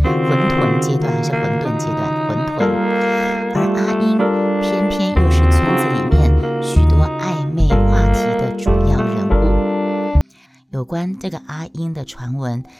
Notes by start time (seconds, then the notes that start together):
0.04 C#3 D#3 C4 F4 F#4
0.56 C#3 D#3 F4 F#4
1.02 A#3
1.32 A#3
1.65 D#4
2.60 G3 A#3 F4 A4 A#4
3.55 G3 A3 F4 G4 A4
3.87 A3
4.19 G3 D4 F4 A4 A#4
5.15 D#2 C#3 D#3 C4 F4 F#4
5.67 C#3 D#4 F4 F#4
6.11 D2 A#3
6.43 A#3
6.76 D#2 D#4
7.59 F#1
7.70 G1 G3 A#3 F4 A4 A#4
8.66 F1 G3 A3 F4 G4 A4
8.98 A3
9.29 G1 G3 D4 F4 A4 A#4
10.15 D2